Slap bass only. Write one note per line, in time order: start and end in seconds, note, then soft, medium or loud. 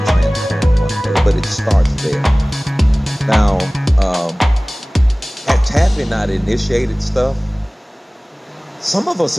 0.09 0.31 G#1 medium
0.36 0.48 G#2 medium
0.50 0.61 G#2 medium
0.63 0.85 G#1 loud
0.90 1.02 G#2 medium
1.04 1.15 G#2 medium
1.17 1.40 G#1 loud
1.44 1.56 G#2 loud
1.58 1.69 G#2 medium
1.71 1.94 C#2 loud
1.98 2.10 C#3 medium
2.12 2.23 C#3 medium
2.25 2.48 C#2 medium
2.52 2.64 C#3 medium
2.66 2.77 C#3 loud
2.79 3.02 C#2 loud
3.06 3.18 C#3 loud
3.20 3.31 C#3 medium
3.33 3.56 C#2 loud
3.60 3.72 C#3 medium
3.74 3.85 C#3 loud
5.77 7.62 G#1 loud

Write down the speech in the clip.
transparent with one another. But it starts there. Now, um, had Taffy not initiated stuff, some of us